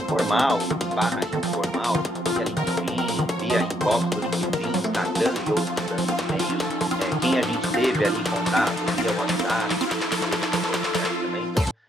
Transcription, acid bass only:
0.08 0.15 D#3 loud
0.19 0.28 F3 medium
0.39 0.46 F3 medium
0.50 0.53 C4 loud
0.70 0.77 D#3 loud
0.81 0.90 F3 medium
1.01 1.08 F3 medium
1.12 1.16 C4 loud
1.33 1.39 D#3 loud
1.43 1.52 F3 medium
1.64 1.70 F3 medium
1.74 1.78 C4 loud
1.95 2.01 D#3 loud
2.05 2.14 F3 medium
2.26 2.32 F3 medium
2.36 2.40 C4 loud
2.57 2.63 D#3 loud
2.67 2.76 F3 medium
2.88 2.94 F3 medium
2.98 3.02 C4 loud
3.19 3.25 D#3 loud
3.29 3.38 F3 medium
3.50 3.56 F3 medium
3.60 3.64 C4 loud
3.81 3.87 D#3 loud
3.91 4.00 F3 medium
4.12 4.18 F3 medium
4.22 4.26 C4 loud
4.43 4.49 F3 medium
4.53 4.57 D#3 loud
4.74 4.80 F#3 loud
4.84 4.94 A3 medium
4.95 5.04 F3 medium
5.15 5.21 F3 medium
5.26 5.29 C4 medium
5.46 5.52 D#3 loud
5.57 5.66 F3 medium
5.77 5.87 F3 medium
5.98 6.04 F3 medium
6.08 6.12 C4 loud
6.29 6.35 D#3 medium
6.39 6.49 F3 medium
6.60 6.69 F3 medium
6.81 6.87 F3 medium
6.91 6.95 C4 medium
7.12 7.18 D#3 loud
7.22 7.31 F3 medium
7.43 7.52 F3 medium
7.63 7.70 F3 medium
7.74 7.78 C4 loud
7.95 8.01 D#3 loud
8.05 8.14 F3 medium
8.26 8.35 F3 medium
8.46 8.52 F3 medium
8.57 8.60 C4 loud
8.67 8.76 F3 medium
8.88 8.94 F3 medium
8.98 9.02 C4 loud
9.08 9.18 F3 medium
9.29 9.35 F3 medium
9.39 9.43 C4 loud
9.50 9.59 F3 medium
9.70 9.77 F3 medium
9.81 9.85 C4 loud
9.91 10.00 F3 medium
10.12 10.21 F3 medium
10.33 10.42 F3 medium
10.53 10.62 F3 medium
10.74 10.83 F3 medium
10.95 11.04 F3 medium
11.57 11.66 F3 medium

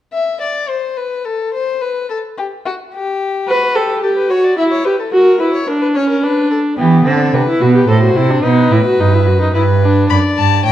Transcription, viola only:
3.48 3.77 B4 medium
3.75 4.02 A4 medium
4.03 4.32 G4 medium
4.31 4.58 F#4 medium
4.58 4.85 E4 medium
4.86 4.94 G4 medium
5.13 5.40 F#4 medium
5.40 5.68 E4 medium
5.68 5.97 D4 medium
5.96 6.24 C#4 medium
6.23 6.78 D4 medium
6.78 7.08 B3 medium
7.06 7.36 C4 medium
7.34 7.47 D4 medium
7.48 7.63 E4 medium
7.61 7.74 F#4 medium
7.75 7.88 G4 medium
7.88 8.02 A4 medium
8.03 8.18 F#4 medium
8.16 8.32 E4 medium
8.30 8.45 D4 medium
8.44 8.73 D#4 medium
8.72 8.85 E4 medium
8.86 9.01 F#4 medium
9.00 9.15 D#4 medium
9.14 9.29 E4 medium
9.27 9.40 F#4 medium
9.41 9.54 D#4 medium
9.54 9.62 E4 medium
9.82 10.10 D4 medium

